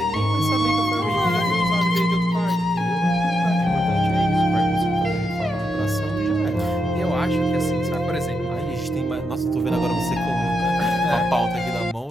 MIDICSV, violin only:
0, 0, Header, 1, 2, 480
1, 0, Start_track
1, 0, Tempo, 875912
1, 563, Time_signature, 3, 2, 24, 8
1, 2004, Tempo, 934579
1, 2964, Tempo, 1015228
1, 3444, Tempo, 1052632
1, 4884, Tempo, 933126
1, 6023, End_track
2, 0, Start_track
2, 0, Title_t, "Violin"
2, 0, Program_c, 0, 40
2, 0, Note_on_c, 0, 82, 78
2, 75, Note_on_c, 0, 85, 82
2, 83, Note_off_c, 0, 82, 0
2, 559, Note_on_c, 0, 84, 83
2, 567, Note_off_c, 0, 85, 0
2, 1284, Note_off_c, 0, 84, 0
2, 1286, Note_on_c, 0, 82, 72
2, 1521, Note_on_c, 0, 80, 72
2, 1529, Note_off_c, 0, 82, 0
2, 2001, Note_off_c, 0, 80, 0
2, 2004, Note_on_c, 0, 79, 78
2, 2719, Note_on_c, 0, 77, 57
2, 2727, Note_off_c, 0, 79, 0
2, 2955, Note_on_c, 0, 73, 61
2, 2962, Note_off_c, 0, 77, 0
2, 3433, Note_off_c, 0, 73, 0
2, 3436, Note_on_c, 0, 72, 65
2, 4632, Note_off_c, 0, 72, 0
2, 4886, Note_on_c, 0, 82, 76
2, 5126, Note_on_c, 0, 80, 84
2, 5134, Note_off_c, 0, 82, 0
2, 5730, Note_on_c, 0, 79, 68
2, 5738, Note_off_c, 0, 80, 0
2, 5853, Note_on_c, 0, 77, 78
2, 5860, Note_off_c, 0, 79, 0
2, 6023, Note_off_c, 0, 77, 0
2, 6023, End_track
0, 0, End_of_file